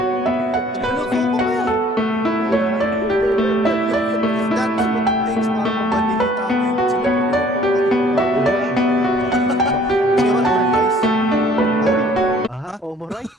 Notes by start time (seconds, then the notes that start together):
Already playing: B3 B4 C#5
0.00 F#4
0.26 B3 E5
0.54 F#5
0.83 B4
1.12 B3
1.39 F#4 F#5
1.67 A4
1.97 A3
2.25 E4
2.52 A3 C#5
2.80 D5
3.10 G4
3.38 A3
3.65 E4 E5
3.93 D5
4.23 A3
4.51 E4
4.78 A3 F#5
5.07 G5
5.36 A3
5.65 A3
5.92 A3 A5
6.20 B4
6.50 B3
6.78 F#4
7.04 B3 C#5
7.33 D5
7.63 G4
7.91 B3
8.18 F#4 E5
8.46 D5
8.77 B3
9.05 F#4
9.32 B3 F#5
9.60 G5
9.90 G4
10.18 B3
10.45 F#4 A5
10.73 A4
11.03 A3
11.31 D4
11.58 A3 B4
11.86 C#5
12.16 F#4
12.45 A3